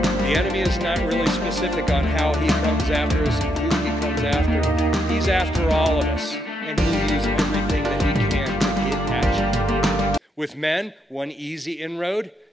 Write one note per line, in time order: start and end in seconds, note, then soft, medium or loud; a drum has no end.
0.00 1.85 G1 medium
0.00 1.84 A#3 medium
0.00 4.29 F4 medium
0.00 1.84 G4 medium
0.00 1.85 C5 medium
0.04 0.16 D4 loud
0.04 0.09 D4 medium
0.04 snare loud
0.04 closed hi-hat medium
0.19 0.34 G3 loud
0.19 0.24 G3 loud
0.19 closed hi-hat soft
0.35 0.46 D4 medium
0.35 0.46 D4 loud
0.35 kick loud
0.35 closed hi-hat medium
0.50 0.58 D4 loud
0.50 0.62 F4 medium
0.50 closed hi-hat soft
0.65 0.77 F3 loud
0.65 0.73 G3 medium
0.65 kick loud
0.65 closed hi-hat medium
0.81 0.88 G3 loud
0.81 closed hi-hat soft
0.96 1.01 G3 medium
0.96 1.07 A#3 medium
0.96 kick medium
0.96 closed hi-hat medium
1.11 1.19 G3 medium
1.11 1.23 A#3 medium
1.11 closed hi-hat soft
1.27 1.38 D4 loud
1.27 1.31 D4 medium
1.27 snare loud
1.27 closed hi-hat medium
1.42 1.56 G3 loud
1.42 1.47 G3 loud
1.57 1.69 D4 loud
1.57 1.69 D4 medium
1.57 closed hi-hat medium
1.73 1.80 D4 loud
1.73 1.84 F4 medium
1.73 closed hi-hat soft
1.88 4.30 D2 medium
1.88 1.96 D3 medium
1.88 1.99 F3 loud
1.88 4.30 A3 medium
1.88 4.30 D4 medium
1.88 4.31 D5 medium
1.88 kick loud
1.88 closed hi-hat medium
2.03 2.11 D3 loud
2.03 2.10 A3 loud
2.18 2.23 D3 medium
2.18 2.30 D4 medium
2.18 closed hi-hat medium
2.34 2.42 D3 medium
2.34 2.45 D4 medium
2.34 closed hi-hat medium
2.49 2.54 A3 medium
2.49 2.61 F4 loud
2.49 snare loud
2.49 closed hi-hat medium
2.64 2.69 D3 loud
2.64 2.79 A3 loud
2.64 closed hi-hat soft
2.80 2.91 A3 loud
2.80 2.91 F4 medium
2.80 kick medium
2.80 closed hi-hat medium
2.95 3.03 A3 loud
2.95 3.06 A4 medium
2.95 closed hi-hat soft
3.10 3.18 D3 medium
3.10 3.22 F3 loud
3.10 kick loud
3.10 closed hi-hat medium
3.26 3.33 D3 loud
3.26 3.33 A3 loud
3.26 closed hi-hat soft
3.26 mid tom loud
3.41 3.46 D3 medium
3.41 3.52 D4 medium
3.41 kick medium
3.41 closed hi-hat medium
3.56 3.64 D3 medium
3.56 3.68 D4 medium
3.56 closed hi-hat soft
3.71 3.76 A3 medium
3.71 3.83 F4 loud
3.71 snare loud
3.71 closed hi-hat medium
3.87 3.92 D3 loud
3.87 4.01 A3 loud
4.02 4.14 A3 loud
4.02 4.14 F4 medium
4.02 closed hi-hat medium
4.17 4.25 A3 loud
4.17 4.29 A4 medium
4.17 closed hi-hat medium
4.17 mid tom medium
4.32 5.52 D#2 medium
4.32 4.40 D#3 medium
4.32 4.44 G3 loud
4.32 5.54 A#3 medium
4.32 5.54 D#4 medium
4.32 5.54 G4 medium
4.32 5.54 D#5 medium
4.32 kick loud
4.32 closed hi-hat medium
4.48 4.56 D#3 loud
4.48 4.55 A#3 loud
4.63 4.68 D#3 medium
4.63 4.75 D#4 medium
4.63 closed hi-hat medium
4.63 mid tom medium
4.79 4.86 D#3 medium
4.79 4.90 D#4 medium
4.79 closed hi-hat medium
4.94 4.98 A#3 medium
4.94 5.05 G4 loud
4.94 snare loud
4.94 closed hi-hat medium
5.09 5.14 D#3 loud
5.09 5.24 A#3 medium
5.09 closed hi-hat soft
5.24 5.36 A#3 loud
5.24 5.36 G4 medium
5.24 kick loud
5.24 closed hi-hat medium
5.40 5.47 A#3 loud
5.40 5.51 A#4 medium
5.40 closed hi-hat medium
5.55 6.16 D2 medium
5.55 5.63 D3 medium
5.55 5.67 F3 loud
5.55 6.16 A3 medium
5.55 6.16 D4 medium
5.55 6.16 F4 medium
5.55 6.16 D5 medium
5.55 kick loud
5.55 closed hi-hat medium
5.70 5.78 D3 loud
5.70 5.77 A3 loud
5.70 snare soft
5.70 closed hi-hat soft
5.86 5.90 D3 medium
5.86 5.97 D4 medium
5.86 kick medium
5.86 closed hi-hat medium
6.01 6.09 D3 medium
6.01 6.13 D4 medium
6.01 closed hi-hat medium
6.16 6.21 A3 medium
6.32 6.36 D3 loud
6.47 6.58 A3 loud
6.62 6.70 A3 loud
6.78 9.19 G1 loud
6.78 10.18 D3 medium
6.78 6.89 F3 loud
6.78 6.85 G3 medium
6.78 10.18 A#3 medium
6.78 7.81 D4 medium
6.78 10.18 F4 medium
6.78 7.81 F4 medium
6.78 10.18 G4 medium
6.78 7.81 G4 medium
6.78 7.81 A#4 medium
6.78 7.81 D5 medium
6.78 kick loud
6.78 closed hi-hat medium
6.78 crash loud
6.93 7.01 G3 loud
6.93 7.00 G3 loud
6.93 closed hi-hat soft
7.08 7.13 G3 medium
7.08 7.20 A#3 medium
7.08 closed hi-hat loud
7.23 7.31 G3 medium
7.23 7.35 A#3 medium
7.23 closed hi-hat soft
7.39 7.50 D4 loud
7.39 7.43 D4 medium
7.39 snare loud
7.39 closed hi-hat medium
7.54 7.59 G3 loud
7.54 7.69 G3 loud
7.54 closed hi-hat soft
7.69 7.81 D4 loud
7.69 7.81 D4 medium
7.69 kick loud
7.69 closed hi-hat loud
7.85 8.08 D4 medium
7.85 7.93 D4 loud
7.85 7.96 F4 medium
7.85 8.08 F4 medium
7.85 8.08 G4 medium
7.85 8.08 A#4 medium
7.85 8.08 D5 medium
7.85 closed hi-hat soft
8.00 8.11 F3 loud
8.00 8.08 G3 medium
8.00 kick loud
8.00 closed hi-hat medium
8.15 8.22 G3 loud
8.15 8.23 G3 loud
8.15 closed hi-hat soft
8.15 mid tom loud
8.31 8.35 G3 medium
8.31 8.42 A#3 medium
8.31 kick medium
8.31 closed hi-hat loud
8.46 8.54 G3 medium
8.46 8.57 A#3 medium
8.46 snare soft
8.46 closed hi-hat soft
8.61 8.73 D4 loud
8.61 8.66 D4 medium
8.61 snare loud
8.61 closed hi-hat medium
8.77 8.91 G3 loud
8.77 8.81 G3 loud
8.77 closed hi-hat soft
8.92 9.03 D4 medium
8.92 9.04 D4 loud
8.92 closed hi-hat loud
9.07 9.15 D4 loud
9.07 9.19 F4 medium
9.07 closed hi-hat soft
9.07 mid tom medium
9.23 10.18 G1 medium
9.23 9.34 F3 loud
9.23 9.30 G3 medium
9.23 10.18 D4 medium
9.23 10.18 F4 medium
9.23 10.18 G4 medium
9.23 10.18 A#4 medium
9.23 10.18 D5 medium
9.23 kick loud
9.23 closed hi-hat medium
9.38 9.45 G3 loud
9.38 9.46 G3 loud
9.38 closed hi-hat soft
9.53 9.58 G3 medium
9.53 9.65 A#3 medium
9.53 closed hi-hat loud
9.53 mid tom medium
9.69 9.76 G3 medium
9.69 9.80 A#3 medium
9.69 closed hi-hat soft
9.84 9.95 D4 loud
9.84 9.89 D4 medium
9.84 snare loud
9.84 closed hi-hat medium
9.99 10.14 G3 loud
9.99 10.04 G3 loud
9.99 closed hi-hat soft
10.14 10.18 D4 medium
10.14 closed hi-hat loud